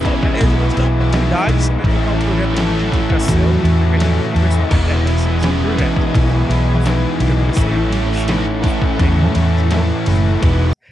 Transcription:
Already playing: E3 G#3 B3 C#4 E4 B4 G#5 D#6 E6
0.05 E2 B2 E3 G#3 B3 E4, kick, ride
0.23 kick
0.40 B1 E2 B2 E3 G#3 B3 E4, kick, ride
0.76 B1 E2 B2 E3 G#3 B3 E4, ride
1.12 E2 B2 E3 G#3 B3 D#4 E4, snare, ride
1.47 B1 E2 B2 E3 G#3 B3 E4, ride
1.84 A1 A2 E3 A3 C#4 E4 A4 F#5 C#6, kick, ride
2.19 A2 E3 A3 C#4 E4, ride
2.54 A2 E3 A3 C#4 E4, ride
2.58 snare
2.90 A2 E3 A3 C#4 E4, kick, ride
3.10 kick
3.25 E2 A2 E3 A3 C#4 E4, kick, ride
3.29 F#4
3.61 E2 A2 E3 A3 C#4 E4, ride
3.97 A2 E3 A3 C#4 E4, ride
4.01 snare
4.33 E2 A2 E3 A3 C#4 E4, ride
4.69 E1 E2 B2 E3 G#3 B3 E4 B4 G#5 D#6, kick, crash
5.05 E2 B2 E3 G#3 B3 E4, ride
5.41 E2 B2 E3 G#3 B3 C#4 E4, snare, ride
5.77 E2 B2 E3 G#3 B3 E4, kick, ride
5.96 kick
6.13 B1 E2 B2 E3 G#3 B3 E4, kick, ride
6.49 B1 E2 B2 E3 G#3 B3 E4, ride
6.85 E2 B2 E3 G#3 B3 D#4 E4, snare, ride
7.20 B1 E2 B2 E3 G#3 B3 E4, ride
7.55 A1 A2 E3 A3 C#4 E4 A4 F#5 C#6, kick, ride
7.59 E4
7.91 A2 E3 A3 C#4 E4, ride
8.27 A2 E3 A3 C#4 D#4 E4, snare, ride
8.63 A2 E3 A3 C#4 E4, kick, ride
8.67 C#4
8.82 kick
8.99 E2 A2 E3 A3 C#4 E4, kick, ride
9.34 E2 A2 E3 C#4 E4, ride
9.38 A3
9.71 A2 E3 A3 C#4 E4, snare, ride
9.75 E4
10.06 F#1 A2 E3 A3 C#4 E4, ride
10.40 E1 E2 B2 E3 G#3 B3 E4 B4 G#5 D#6, kick, ride
10.48 D#4

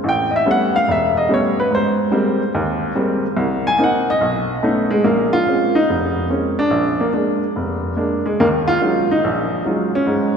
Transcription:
0.04 A1
0.09 G5
0.31 D#5
0.36 E5
0.46 G3 A3 B3 C#4
0.51 F#5
0.76 F5
0.88 E1 E5
1.17 D#5
1.29 G3 A3 B3 C#4
1.34 C#5
1.60 B4
1.71 G#2 C5
2.12 G3 G#3 A#3 C4
2.55 D#2
2.96 G3 G#3 A#3 C4
3.37 C2
3.67 G#5
3.78 A#3 C4 D#4
3.84 F#5
4.10 D#5
4.21 B1
4.63 A3 B3 C#4 D#4
4.91 G#3
5.04 A#1 A#3
5.33 F4
5.47 G#3 A#3 C4 C#4
5.75 D#4
5.89 F1
6.29 G#3 A#3 C4 C#4
6.59 D4
6.70 A#1
7.01 A#3
7.13 G#3 A#3 D4
7.56 F1
7.96 G#3 A#3 D4
8.26 G#3
8.40 D#2 D#3 A#3
8.68 F4
8.82 F#3 G#3 C#4 D#4 F4
9.11 D#4
9.24 A#1
9.65 F#3 G#3 C#4 D#4 F4
9.95 C#4
10.07 G#2 G#3

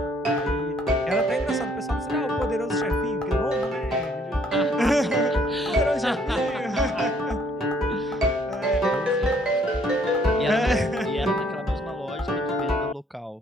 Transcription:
Already playing: D3 C4 D4 A4 D5
0.25 D3 F5
0.38 calabash click
0.46 B4, calabash thump, calabash click
0.59 calabash click
0.79 calabash click
0.87 C3 E5, calabash thump, calabash click
1.10 D5, calabash click
1.19 calabash click
1.28 A4 C5
1.40 calabash thump, calabash click
1.49 C4 C5
1.61 calabash click
1.89 D4, calabash thump
2.10 D3, calabash click
2.29 D4
2.42 calabash thump, calabash click
2.70 D3
2.82 calabash click
2.90 B4, calabash thump, calabash click
3.01 calabash click
3.22 calabash click
3.31 C3, calabash thump, calabash click
3.51 C5, calabash click
3.63 calabash click
3.71 A4
3.83 calabash thump, calabash click
3.91 C4 E5
4.03 calabash click
4.32 D4, calabash thump
4.44 calabash click
4.51 D3 D5, calabash click
4.72 D4
4.85 calabash thump, calabash click
5.11 D3 D5
5.34 B4, calabash thump, calabash click
5.45 calabash click
5.66 calabash click
5.74 C3 E5, calabash thump
6.07 calabash click
6.16 A4
6.28 calabash thump, calabash click
6.36 C4 C5
6.48 calabash click
6.69 calabash click
6.76 D4 E5, calabash thump, calabash click
6.88 calabash click
6.99 D3 F5, calabash click
7.19 D4, calabash click
7.30 calabash thump, calabash click
7.40 calabash click
7.61 D3
7.71 calabash click
7.81 B4, calabash thump
7.92 calabash click
8.12 calabash click
8.21 C3 E5, calabash thump
8.53 calabash click
8.62 A4 D5
8.73 calabash thump
8.82 G3 G4 C5
8.94 calabash click
9.03 B4, calabash click
9.13 calabash click
9.23 C4 C5, calabash thump, calabash click
9.32 calabash click
9.44 D5, calabash click
9.63 F4
9.68 A4
9.74 calabash thump
9.84 D3 D4, calabash click
9.90 C5
10.03 F4 B4
10.15 calabash click
10.24 A3 A4 B4, calabash thump, calabash click
10.36 calabash click
10.47 A4
10.56 calabash click
10.65 C3 C5, calabash thump
10.97 calabash click
11.05 A4
11.18 calabash thump
11.26 G3 G4
11.38 calabash click
11.49 calabash click
11.58 calabash click
11.67 C4, calabash thump, calabash click
11.89 calabash click
12.08 F4
12.19 calabash thump, calabash click
12.28 D3 D4, calabash click
12.49 F4
12.59 calabash click
12.69 A3 B4, calabash thump, calabash click
12.80 calabash click

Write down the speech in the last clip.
E aí. Era até engraçado. O pessoal disse, ah, o poderoso chefinho, porque novo, né? De- poderoso chefinho. é, 12 anos coordenando a galera. E era, na- e era naquela mesma lógica de venda local.